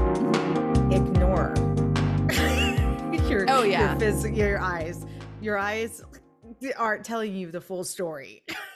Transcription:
Already playing: D#3 F#3 C#4 F4
0.15 closed hi-hat, cabasa
0.34 clap, closed hi-hat, cabasa
0.55 D#3 A#3 C4 G4, closed hi-hat
0.75 C2, closed hi-hat, cabasa
0.96 closed hi-hat, cabasa
1.15 C2 D#3 A#3 C4 G4, kick, closed hi-hat, cabasa
1.36 closed hi-hat
1.56 G1, closed hi-hat, cabasa
1.76 D#3 A#3 C4 G4, closed hi-hat, cabasa
1.96 clap, closed hi-hat, cabasa
2.18 closed hi-hat
2.36 D#2 D#3 A#3 C4 G4, closed hi-hat, cabasa
2.58 closed hi-hat, cabasa
2.76 C2 D#3 A#3 C4 G4, kick, closed hi-hat, cabasa
2.99 closed hi-hat
3.17 D#2 D#3 A#3 C4 G4, kick, closed hi-hat, cabasa
3.39 closed hi-hat, cabasa
3.59 clap, closed hi-hat, cabasa
3.79 C#2 D#3 C4 C#4 F4, closed hi-hat
4.00 closed hi-hat, cabasa
4.21 closed hi-hat, cabasa
4.39 D#3 C4 C#4 F4, kick, closed hi-hat, cabasa
4.61 closed hi-hat
4.80 G#1, closed hi-hat, cabasa
5.01 D#3 C4 C#4 F4, closed hi-hat, cabasa
5.21 clap, closed hi-hat, cabasa
5.42 closed hi-hat
5.61 F2 D#3 C4 C#4 F4, closed hi-hat, cabasa
5.83 closed hi-hat, cabasa
6.01 C#2 D#3 C4 C#4 F4, kick, closed hi-hat, cabasa
6.23 closed hi-hat
6.41 D#3 C4 C#4 F4, kick, closed hi-hat, cabasa
6.64 muted slap bass stroke, closed hi-hat, cabasa
6.83 F2, clap, closed hi-hat, cabasa
7.03 D#3 C4 C#4 F4, closed hi-hat
7.23 C#2, closed hi-hat, cabasa
7.45 C#2, closed hi-hat, cabasa

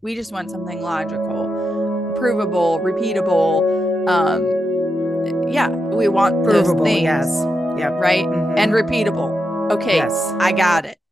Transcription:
0.04 G#3 E4 C#5
2.20 F#4
4.36 E3 B3 E4
6.53 D#5
8.69 G#3 C#5

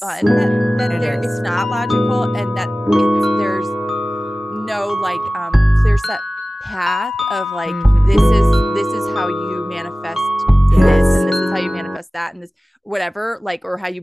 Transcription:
0.22 G#2 G#3
0.26 A#2 F#4 G#6
0.31 B4
0.79 F#6
1.57 B5
1.89 G#2 A#2 G#3 F#4 D#6
1.93 B4
2.86 G#2 G#3
2.91 D#4 F4 C#6
2.95 B4
3.23 F6
3.89 D#6
4.90 C#6
5.54 G#1 G#6
6.04 F#6
6.86 B5
7.19 D#6
7.85 G1
8.13 G#2 G#3
8.18 G#1 D#4 F4 C#6
8.22 B4
8.53 F6
9.16 D#6
10.16 C#6
10.49 F#1
10.77 F#3 C#4
10.81 E4 G#4 G#6
10.86 A#4
11.32 F#6

